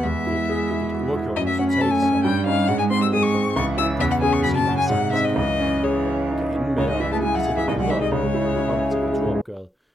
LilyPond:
<<
  \new Staff \with { instrumentName = "Violin" } { \time 3/4 \key cis \minor \tempo 4 = 134 e''2~ e''8 r8 | dis''16 e''16 fis''16 b''16 a''16 gis''8. g''8 eis''8 | fis''16 gis''16 bis''16 e'''16 dis'''16 cis'''8. cis'''8 e'''8 | e''16 fis''16 gis''16 cis'''16 b''16 a''8 gis''16 fis''8 e''16 dis''16 |
dis''4 cis''4 r4 | cis''16 dis''16 e''16 a''16 gis''16 fis''8 e''16 dis''16 fis''16 e''16 dis''16 | cis''2~ cis''8 r8 | }
  \new Staff \with { instrumentName = "Grand piano" } { \time 3/4 \key cis \minor e,8 e'8 gis'8 e'8 fis'8 e'8 | fis,8 cis'8 a'8 cis'8 g,8 <cis' dis'>8 | gis,8 bis8 gis'8 bis8 cis,8 <cis' e'>8 | e,8 <cis' gis'>8 fis,8 <cis' fis'>8 gis,8 <bis dis'>8 |
cis,8 cis'8 gis'8 cis'8 dis'8 cis'8 | cis,16 gis16 e'16 gis'16 e'16 e''16 gis''16 gis'16 bis,,16 gis16 dis'16 gis'16 | cis,16 gis16 e'16 gis'16 e'16 e''16 gis''16 gis'16 e'16 gis16 gis,16 gis16 | }
  \new Staff \with { instrumentName = "Cello" } { \clef bass \time 3/4 \key cis \minor gis2. | a4 a4 g4 | gis4 gis4 e4 | cis4 cis4 bis,4 |
e4 e4. r8 | cis16 dis16 e16 a16 gis16 fis8 e16 dis16 fis16 e16 dis16 | cis2~ cis8 r8 | }
>>